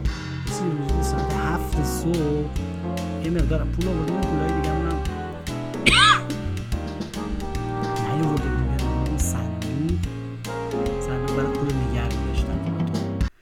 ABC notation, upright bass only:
X:1
M:4/4
L:1/8
Q:"Swing" 1/4=145
K:Fm
V:1 name="Upright bass" clef=bass
F,,2 C,2 C,,4 | C,,4 F,,3 C,, | B,,,3 z D,,4 | =E,,2 =B,,2 =B,,,2- (3B,,, ^F,, _B,, |
E,,2 =D,,2 B,,,4 | C,,4 F,,3 F,, | B,,,4 F,,,3 =B,,, | C,,4 G,,4 |]